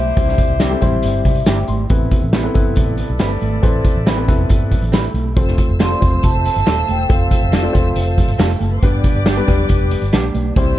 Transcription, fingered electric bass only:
Already playing: B1
0.17 C2
0.50 C2
0.82 A1
1.04 G1
1.25 C3
1.47 G1
1.68 G#1
1.90 A1
2.23 A1
2.55 G1
2.77 A1
3.10 B1
3.20 G1
3.42 G#1
3.63 A1
3.96 A1
4.29 F1
4.50 G1
4.82 A1
5.14 B1
5.37 F1
5.69 F1
6.02 E1
6.24 F1
6.56 G1
6.67 D#1
6.89 E1
7.10 F1
7.43 F1
7.75 E1
7.96 F1
8.28 G1
8.39 F1
8.61 F#1
8.83 G1
9.15 G1
9.48 E1
9.70 F1
10.02 G1
10.13 A#1
10.35 B1
10.56 C2

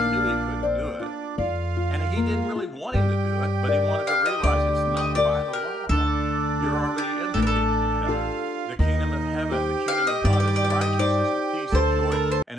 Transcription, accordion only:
Already playing: D4
0.62 C4
1.01 D4
1.38 F4
2.94 G4
5.90 D4
8.06 F4
8.79 D#4
9.51 G4
11.71 A4

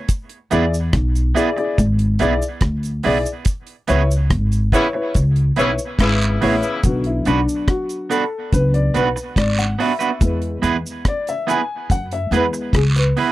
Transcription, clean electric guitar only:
0.51 B3 E4 G#4 D5
1.35 B3 E4 G#4 D5
1.57 muted clean electric guitar stroke
2.20 B3 E4 G#4 D5
3.04 B3 E4 G#4 D5
3.88 B3 E4 G#4 C#5
4.73 B3 E4 G#4 C#5
4.93 muted clean electric guitar stroke
5.56 B3 E4 G#4 C#5
6.41 B3 E4 G#4 C#5
7.26 B3 D4 F#4 B4
8.10 B3 D4 F#4 B4
8.94 B3 D4 F#4 B4
9.16 muted clean electric guitar stroke
9.79 B3 D4 F#4 B4
9.99 B3 D4 F#4 B4
10.62 B3 E4 G#4 B4
11.47 B3 E4 G#4 B4
12.32 B3 E4 G#4 B4
12.53 muted clean electric guitar stroke
13.17 B3 E4 G#4 B4

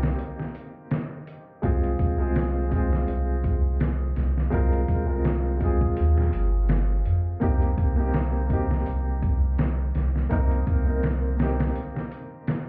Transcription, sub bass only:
Already playing: C2
1.64 C2
2.00 C2
3.09 C2
4.18 C2
4.53 C2
4.89 C2
5.98 D#2
6.34 G1
7.06 F2
7.42 C2
7.78 C2
8.87 C2
9.96 C2
10.31 C2
10.67 C2

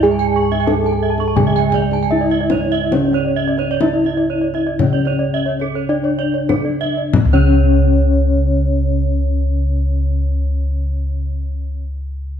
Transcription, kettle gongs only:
Already playing: G#2
0.03 G#4
0.68 D4
1.37 C#3
2.12 D4
2.93 C#4
3.82 D4
4.80 C#3
5.89 D4
7.25 C#2

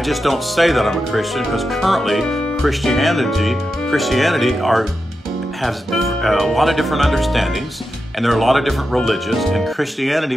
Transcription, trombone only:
0.06 G#3
0.19 F#3
0.31 F3
0.56 F#3
0.68 G#3
0.93 B2
1.07 E3
1.31 G#3
1.46 F#3
1.70 G#3
1.85 A#3
2.09 B3
2.22 B3
2.85 B3
3.24 A3
3.75 B3
4.00 G#3
4.37 B3
5.89 C#4
6.27 A#3
6.79 C4
7.04 C4
7.43 C#4
8.94 C#4
9.33 A#3

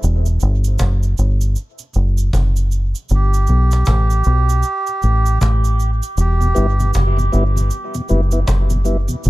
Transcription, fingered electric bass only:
0.04 E1
0.43 G1
0.81 F#1
1.19 G1
1.96 F#1
2.34 F#1
3.11 G1
3.49 B1
3.88 A1
4.27 B1
5.04 A1
5.42 A1
6.17 E1
6.57 G1
6.96 F#1
7.34 G1
8.11 F#1
8.48 F#1
9.26 G1

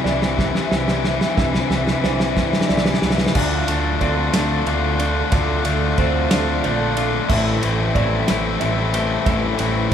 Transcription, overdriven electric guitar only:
0.00 E3
0.08 C3 E3
0.15 C3 E3
0.23 C3 E3
0.30 C3 E3
0.37 C3 E3
0.45 C3 E3
0.52 C3 E3
0.61 C3 E3
0.68 C3 E3
0.76 C3 E3
0.84 C3 E3
0.91 C3 E3
0.98 C3 E3
1.06 C3 E3
1.13 C3 E3
1.21 C3 E3
1.29 C3 E3
1.37 C3 E3
1.45 C3 E3
1.51 C3 E3
1.60 C3 E3
1.68 C3 E3
1.75 C3 E3
1.83 C3 E3
1.89 C3 E3
1.99 C3 E3
2.06 C3 E3
2.14 C3 E3
2.21 C3 E3
2.29 C3 E3
2.35 C3 E3
2.44 C3 E3
2.51 C3 E3
2.59 C3 E3
2.67 C3 E3
2.74 C3 E3
2.82 C3 E3
2.89 C3 E3
2.97 C3 E3
3.05 C3 E3
3.12 C3 E3
3.20 C3 E3
3.27 C3 E3
3.35 D3 A3 D4 F4
3.68 D3 A3 D4 F4
4.01 D3 A3 D4 F4
4.34 D3 A3 D4 F4
4.67 D3 A3 D4 F4
4.99 D3 A3 D4 F4
5.32 D3 A3 D4 F4
5.65 D3 A3 D4 F4
5.98 D3 A3 D4 F4
6.31 D3 A3 D4 F4
6.64 D3 A3 D4 F4
6.97 D3 A3 D4 F4
7.31 A2 E3 A3 C4 E4
7.63 A2 E3 A3 C4 E4
7.96 A2 E3 A3 C4 E4
8.29 A2 E3 A3 C4 E4
8.62 A2 E3 A3 C4 E4
8.94 A2 E3 A3 C4 E4
9.27 A2 E3 A3 C4 E4
9.60 A2 E3 A3 C4 E4

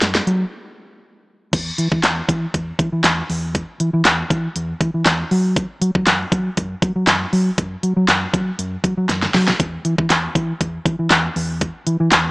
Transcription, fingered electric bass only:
0.02 F#2
0.27 F#3
1.53 E2
1.78 E3
1.92 E3
2.04 E2
2.29 E3
2.54 E2
2.79 E3
2.92 E3
3.04 E2
3.30 E2
3.80 E3
3.93 E3
4.05 E2
4.30 E3
4.56 E2
4.81 E3
4.94 E3
5.06 E2
5.31 F#3
5.81 F#3
5.95 F#3
6.07 F#2
6.32 F#3
6.57 F#2
6.82 F#3
6.96 F#3
7.08 F#2
7.33 F#3
7.58 F#2
7.83 F#3
7.96 F#3
8.08 F#2
8.34 F#3
8.59 F#2
8.84 F#3
8.97 F#3
9.09 F#2
9.34 F#3
9.60 E2
9.85 E3
9.98 E3
10.10 E2
10.35 E3
10.61 E2
10.85 E3
10.99 E3
11.11 E2
11.36 E2
11.87 E3
12.00 E3
12.12 E2

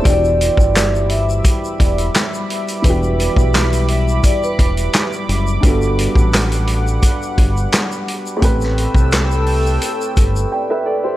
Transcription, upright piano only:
Already playing: C5
0.02 E3 B3 D4
0.08 F#4 G4
2.82 E3 B3 D4
2.88 F#4 G4
5.61 G2 G3 B3
5.66 F#4 A4
8.37 A2 A3 C4
8.43 G4 B4
10.52 D5 G5
10.70 B4 E5
10.86 A4 D5
11.04 G4 C5

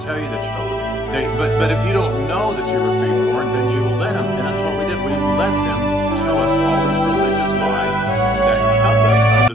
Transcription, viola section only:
0.04 G4
1.06 A4
2.09 F#4
4.11 G4
5.12 D4
6.11 E4
7.13 G4
7.61 B4
8.11 C#5
9.10 D5

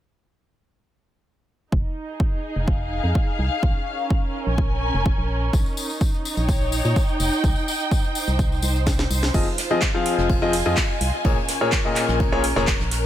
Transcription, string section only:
1.72 D#4
2.10 G#4
2.59 F5
3.63 C#4
3.96 A#4
4.49 G#5
5.54 D#4
6.36 C#5 G5
7.94 C5
9.34 F4
9.74 G#5
10.11 D#5
11.25 C#4
11.40 A#4

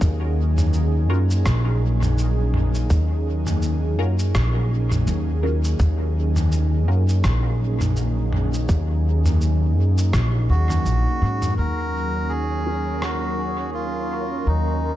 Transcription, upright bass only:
0.01 D#2
1.10 F#2
1.46 A#1
2.90 D#2
3.99 F#2
4.35 A#1
5.07 D#2
5.80 D#2
6.88 F#2
7.24 A#1
8.69 D#2
9.77 F#2
10.13 A#1
10.49 D#2
10.86 A#1
11.22 G#2
11.58 D#2
14.47 D#2

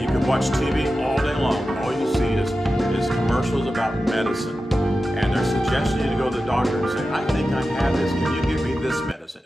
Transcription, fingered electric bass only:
0.09 C2
1.18 muted fingered electric bass stroke
1.37 A#1
2.14 G1
2.66 C2
3.10 A#1
3.76 muted fingered electric bass stroke
3.94 A1
4.72 G1
5.22 B1
5.68 A1
6.33 muted fingered electric bass stroke
6.51 G1
7.29 C2
7.81 F2
8.26 D#2
8.90 muted fingered electric bass stroke

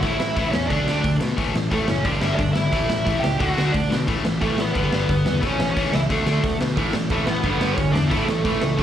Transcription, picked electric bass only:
0.03 A1
0.20 A1
0.37 A1
0.54 E2
0.71 D2
0.87 D2
1.05 D2
1.21 B2
1.38 A1
1.55 A1
1.72 A1
1.88 F#1
2.05 G1
2.22 G1
2.39 G1
2.57 G#1
2.73 A1
2.90 A1
3.07 A1
3.24 C#2
3.41 D2
3.58 D2
3.75 D2
3.92 B2
4.08 A1
4.26 A1
4.42 A1
4.59 A1
4.76 G1
4.92 G1
5.09 G1
5.26 E2
5.43 A1
5.59 A1
5.77 A1
5.92 C#2
6.11 D2
6.26 D2
6.44 D2
6.61 B2
6.77 A1
6.94 A1
7.10 A1
7.28 A1
7.44 G1
7.61 G1
7.78 G1
7.94 E2
8.12 A1
8.28 A1
8.45 A1
8.62 C#2
8.79 D2

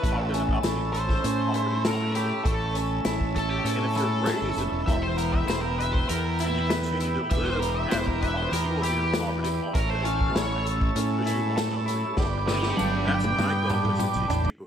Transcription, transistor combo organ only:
0.00 C#4 A5 E6
4.86 B3 G5
7.33 D6
9.75 C#5 A5 E6
12.19 B4 D5 G5 D6

